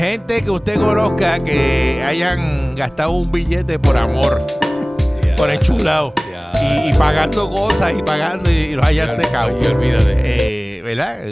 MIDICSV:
0, 0, Header, 1, 5, 480
1, 0, Start_track
1, 0, Tempo, 769231
1, 475, Time_signature, 4, 2, 24, 8
1, 6553, End_track
2, 0, Start_track
2, 0, Title_t, "Kalimba"
2, 0, Program_c, 0, 108
2, 2641, Note_on_c, 0, 74, 98
2, 3366, Note_on_c, 0, 72, 88
2, 3380, Note_off_c, 0, 74, 0
2, 3815, Note_off_c, 0, 72, 0
2, 4082, Note_on_c, 0, 76, 86
2, 4123, Note_off_c, 0, 76, 0
2, 4178, Note_on_c, 0, 76, 75
2, 4226, Note_on_c, 0, 77, 99
2, 4227, Note_off_c, 0, 76, 0
2, 5159, Note_off_c, 0, 77, 0
2, 6484, Note_on_c, 0, 72, 83
2, 6553, Note_off_c, 0, 72, 0
2, 6553, End_track
3, 0, Start_track
3, 0, Title_t, "Upright piano"
3, 0, Program_c, 1, 0
3, 0, Control_c, 1, 64, 127
3, 0, Note_on_c, 1, 48, 73
3, 0, Note_on_c, 1, 60, 67
3, 0, Note_on_c, 1, 62, 68
3, 0, Note_on_c, 1, 64, 67
3, 0, Note_on_c, 1, 71, 81
3, 470, Note_on_c, 1, 53, 88
3, 477, Note_off_c, 1, 60, 0
3, 477, Note_on_c, 1, 60, 70
3, 483, Note_off_c, 1, 64, 0
3, 483, Note_on_c, 1, 64, 77
3, 484, Note_off_c, 1, 48, 0
3, 484, Control_c, 1, 64, 0
3, 485, Note_off_c, 1, 62, 0
3, 485, Note_off_c, 1, 71, 0
3, 490, Note_on_c, 1, 67, 77
3, 498, Note_on_c, 1, 69, 89
3, 611, Control_c, 1, 64, 127
3, 895, Note_off_c, 1, 53, 0
3, 899, Note_off_c, 1, 60, 0
3, 902, Note_off_c, 1, 64, 0
3, 906, Note_off_c, 1, 67, 0
3, 910, Note_off_c, 1, 69, 0
3, 949, Note_on_c, 1, 53, 72
3, 958, Note_on_c, 1, 60, 63
3, 965, Note_on_c, 1, 64, 67
3, 971, Note_on_c, 1, 67, 66
3, 977, Note_on_c, 1, 69, 89
3, 1786, Note_off_c, 1, 53, 0
3, 1791, Note_off_c, 1, 60, 0
3, 1794, Note_off_c, 1, 64, 0
3, 1797, Note_off_c, 1, 67, 0
3, 1800, Note_off_c, 1, 69, 0
3, 2391, Note_on_c, 1, 50, 74
3, 2396, Note_on_c, 1, 62, 74
3, 2401, Note_on_c, 1, 64, 75
3, 2404, Control_c, 1, 64, 0
3, 2408, Note_on_c, 1, 65, 76
3, 2412, Note_on_c, 1, 67, 74
3, 2419, Note_on_c, 1, 72, 91
3, 2530, Control_c, 1, 64, 127
3, 2816, Note_off_c, 1, 50, 0
3, 2818, Note_off_c, 1, 62, 0
3, 2821, Note_off_c, 1, 64, 0
3, 2825, Note_off_c, 1, 65, 0
3, 2827, Note_off_c, 1, 67, 0
3, 2830, Note_off_c, 1, 72, 0
3, 2872, Note_on_c, 1, 50, 66
3, 2875, Note_on_c, 1, 62, 61
3, 2881, Note_on_c, 1, 64, 57
3, 2887, Note_on_c, 1, 65, 56
3, 2891, Note_on_c, 1, 67, 55
3, 2896, Note_on_c, 1, 72, 72
3, 3708, Note_off_c, 1, 50, 0
3, 3710, Note_off_c, 1, 62, 0
3, 3713, Note_off_c, 1, 64, 0
3, 3715, Note_off_c, 1, 65, 0
3, 3718, Note_off_c, 1, 67, 0
3, 3720, Note_off_c, 1, 72, 0
3, 4314, Note_on_c, 1, 55, 70
3, 4322, Note_on_c, 1, 62, 66
3, 4323, Control_c, 1, 64, 0
3, 4329, Note_on_c, 1, 65, 67
3, 4334, Note_on_c, 1, 69, 61
3, 4341, Note_on_c, 1, 71, 73
3, 4422, Control_c, 1, 64, 127
3, 4737, Note_off_c, 1, 55, 0
3, 4742, Note_off_c, 1, 62, 0
3, 4745, Note_off_c, 1, 65, 0
3, 4747, Note_off_c, 1, 69, 0
3, 4751, Note_off_c, 1, 71, 0
3, 4792, Note_on_c, 1, 55, 68
3, 4799, Note_on_c, 1, 62, 66
3, 4807, Note_on_c, 1, 65, 64
3, 4813, Note_on_c, 1, 69, 72
3, 4820, Note_on_c, 1, 71, 82
3, 5524, Note_off_c, 1, 69, 0
3, 5528, Note_off_c, 1, 71, 0
3, 5628, Note_off_c, 1, 55, 0
3, 5632, Note_off_c, 1, 62, 0
3, 5635, Note_off_c, 1, 65, 0
3, 5671, Note_on_c, 1, 77, 64
3, 5675, Note_on_c, 1, 74, 53
3, 5755, Note_off_c, 1, 77, 0
3, 5757, Note_off_c, 1, 74, 0
3, 5766, Note_on_c, 1, 74, 65
3, 5769, Note_on_c, 1, 71, 56
3, 5900, Note_off_c, 1, 74, 0
3, 5902, Note_off_c, 1, 71, 0
3, 5911, Note_on_c, 1, 71, 53
3, 5914, Note_on_c, 1, 67, 53
3, 5991, Note_on_c, 1, 48, 73
3, 5998, Note_on_c, 1, 60, 71
3, 6004, Control_c, 1, 64, 0
3, 6006, Note_on_c, 1, 62, 73
3, 6009, Note_on_c, 1, 64, 78
3, 6010, Note_off_c, 1, 71, 0
3, 6019, Note_on_c, 1, 71, 85
3, 6111, Control_c, 1, 64, 127
3, 6136, Note_off_c, 1, 67, 0
3, 6553, Note_off_c, 1, 48, 0
3, 6553, Note_off_c, 1, 60, 0
3, 6553, Note_off_c, 1, 62, 0
3, 6553, Note_off_c, 1, 64, 0
3, 6553, Note_off_c, 1, 71, 0
3, 6553, End_track
4, 0, Start_track
4, 0, Title_t, "Upright bass"
4, 0, Program_c, 2, 32
4, 233, Note_on_c, 2, 31, 87
4, 360, Note_off_c, 2, 31, 0
4, 472, Note_on_c, 2, 29, 93
4, 887, Note_off_c, 2, 29, 0
4, 953, Note_on_c, 2, 36, 80
4, 1161, Note_off_c, 2, 36, 0
4, 1433, Note_on_c, 2, 36, 90
4, 1641, Note_off_c, 2, 36, 0
4, 1919, Note_on_c, 2, 29, 84
4, 2124, Note_off_c, 2, 29, 0
4, 2155, Note_on_c, 2, 36, 84
4, 2362, Note_off_c, 2, 36, 0
4, 2397, Note_on_c, 2, 38, 94
4, 2729, Note_off_c, 2, 38, 0
4, 4077, Note_on_c, 2, 33, 84
4, 4202, Note_off_c, 2, 33, 0
4, 4317, Note_on_c, 2, 31, 93
4, 4730, Note_off_c, 2, 31, 0
4, 4798, Note_on_c, 2, 38, 82
4, 5003, Note_off_c, 2, 38, 0
4, 5279, Note_on_c, 2, 31, 87
4, 5484, Note_off_c, 2, 31, 0
4, 5758, Note_on_c, 2, 35, 75
4, 5964, Note_off_c, 2, 35, 0
4, 5994, Note_on_c, 2, 36, 94
4, 6534, Note_off_c, 2, 36, 0
4, 6553, End_track
5, 0, Start_track
5, 0, Title_t, "Drums"
5, 2395, Note_on_c, 9, 36, 101
5, 2405, Note_on_c, 9, 42, 76
5, 2457, Note_off_c, 9, 36, 0
5, 2467, Note_off_c, 9, 42, 0
5, 2649, Note_on_c, 9, 42, 56
5, 2712, Note_off_c, 9, 42, 0
5, 2798, Note_on_c, 9, 42, 39
5, 2861, Note_off_c, 9, 42, 0
5, 2884, Note_on_c, 9, 37, 102
5, 2889, Note_on_c, 9, 42, 79
5, 2946, Note_off_c, 9, 37, 0
5, 2951, Note_off_c, 9, 42, 0
5, 3112, Note_on_c, 9, 36, 85
5, 3115, Note_on_c, 9, 42, 64
5, 3174, Note_off_c, 9, 36, 0
5, 3177, Note_off_c, 9, 42, 0
5, 3262, Note_on_c, 9, 36, 83
5, 3324, Note_off_c, 9, 36, 0
5, 3354, Note_on_c, 9, 42, 75
5, 3417, Note_off_c, 9, 42, 0
5, 3503, Note_on_c, 9, 36, 93
5, 3565, Note_off_c, 9, 36, 0
5, 3613, Note_on_c, 9, 42, 44
5, 3675, Note_off_c, 9, 42, 0
5, 3848, Note_on_c, 9, 42, 73
5, 3850, Note_on_c, 9, 37, 88
5, 3911, Note_off_c, 9, 42, 0
5, 3913, Note_off_c, 9, 37, 0
5, 4095, Note_on_c, 9, 42, 62
5, 4157, Note_off_c, 9, 42, 0
5, 4317, Note_on_c, 9, 36, 109
5, 4330, Note_on_c, 9, 42, 78
5, 4380, Note_off_c, 9, 36, 0
5, 4392, Note_off_c, 9, 42, 0
5, 4569, Note_on_c, 9, 42, 52
5, 4632, Note_off_c, 9, 42, 0
5, 4720, Note_on_c, 9, 42, 41
5, 4782, Note_off_c, 9, 42, 0
5, 4804, Note_on_c, 9, 37, 90
5, 4809, Note_on_c, 9, 42, 78
5, 4867, Note_off_c, 9, 37, 0
5, 4871, Note_off_c, 9, 42, 0
5, 5035, Note_on_c, 9, 42, 65
5, 5097, Note_off_c, 9, 42, 0
5, 5274, Note_on_c, 9, 42, 69
5, 5278, Note_on_c, 9, 36, 77
5, 5337, Note_off_c, 9, 42, 0
5, 5340, Note_off_c, 9, 36, 0
5, 5507, Note_on_c, 9, 36, 93
5, 5530, Note_on_c, 9, 42, 52
5, 5570, Note_off_c, 9, 36, 0
5, 5592, Note_off_c, 9, 42, 0
5, 5761, Note_on_c, 9, 42, 75
5, 5763, Note_on_c, 9, 37, 87
5, 5823, Note_off_c, 9, 42, 0
5, 5825, Note_off_c, 9, 37, 0
5, 6012, Note_on_c, 9, 42, 55
5, 6075, Note_off_c, 9, 42, 0
5, 6235, Note_on_c, 9, 36, 111
5, 6246, Note_on_c, 9, 42, 75
5, 6297, Note_off_c, 9, 36, 0
5, 6308, Note_off_c, 9, 42, 0
5, 6487, Note_on_c, 9, 42, 59
5, 6550, Note_off_c, 9, 42, 0
5, 6553, End_track
0, 0, End_of_file